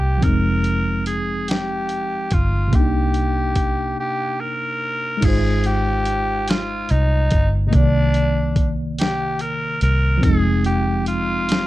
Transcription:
Already playing: C2 C3 A#3 D#4 G4 D5
0.17 F3 C4
0.22 F1 D#4 A#4, kick, closed hi-hat
0.29 G#3
0.64 closed hi-hat
1.06 G#4, closed hi-hat
1.48 G4, snare, closed hi-hat
1.89 closed hi-hat
2.31 G1 F4, kick, closed hi-hat
2.68 C3 A#3
2.73 C2 D4 G4, kick, closed hi-hat
2.80 D#4
3.14 closed hi-hat
3.56 kick, closed hi-hat
4.00 G4
4.41 A#4
5.17 G#3 D#4
5.22 G#1 F4 G#4, kick, closed hi-hat, crash
5.28 C5
5.64 G4, closed hi-hat
6.05 closed hi-hat
6.48 F4, snare, closed hi-hat
6.89 C2 D#4, closed hi-hat
7.31 G1, kick, closed hi-hat
7.67 C3 A#3 D#4
7.73 C2 D#3 D4, kick, closed hi-hat
7.78 D5
8.14 closed hi-hat
8.56 kick, closed hi-hat
8.98 G4, snare, closed hi-hat
9.39 A#1 A#4, closed hi-hat
9.81 C2 A#4, closed hi-hat
10.18 F3 C4
10.23 F1 D#4 G#4, kick, closed hi-hat
10.29 G#3
10.64 G4, closed hi-hat
11.06 F4, closed hi-hat
11.49 snare, closed hi-hat

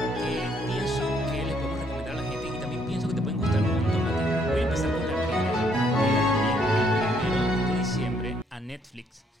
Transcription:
Already playing: B1 B2 D#4 B4 A5
0.16 G#4 G#5 G#6
0.37 F#4 F#5 F#6
0.57 F#3 D#4 G#4 G#5 G#6
0.68 A4 A5 A6
0.79 C#2 C#3 G#3 E4 G#4 G#5 G#6
1.01 E4 E5 E6
1.22 D#4 D#5 D#6
1.43 G#3 C#4 E4 G#4 C#5 C#6
1.87 E4 E5 E6
2.09 B1 B2 F#3 D#4 F#4 B4 D#5 D#6
2.17 B2
2.26 B2
2.33 B2
2.41 B2
2.49 B2
2.57 B2
2.64 B2
2.72 B2
2.80 B2
2.88 B2
2.96 B2
3.03 B2
3.11 B2
3.19 B2
3.26 B2
3.34 B2
3.42 E2 G#2 G#3 E4 G#4 E5 G#5
3.63 E2 E3 E4 C#5 E5
3.84 F#2 F#3 F#4 D#5 F#5
4.04 E2 E3 E4 G#4 B4 E5
4.48 C#2 C#3 C#4 A4 C#5
4.68 D#2 E2 D#3 D#4 B4 D#5
5.11 E2 E3 E4 C#5 E5
5.31 F#2 F#3 F#4 A4 D#5 F#5
5.52 A2 A3 A4 F#5 A5
5.73 B2 B3 B4 G#5 B5
5.94 G#1 G#3 C#4 E4 G#4 C#5 A5 C#6
6.04 B3 G#4
6.15 G#3 E4
6.25 B3 G#4
6.36 G#3 B3 E4 B4 G#5 B5
6.47 B3 G#4
6.56 A1 A3 F#4 A4 F#5 A5
6.68 C#4 A4
6.79 A3 F#4
6.90 C#4 A4
7.01 G#3 A3 F#4 G#4 E5 G#5
7.12 C#4 A4
7.22 B1 B2 F#3 E4 F#4 B4 F#5
7.34 B3 F#4
7.45 F#3 E4
7.56 B3 F#4
7.67 F#3 E4
7.77 B3 F#4
7.89 B1 F#3 D#4
7.99 B3 F#4
8.10 F#3 D#4
8.21 B3 F#4
8.32 F#3 D#4

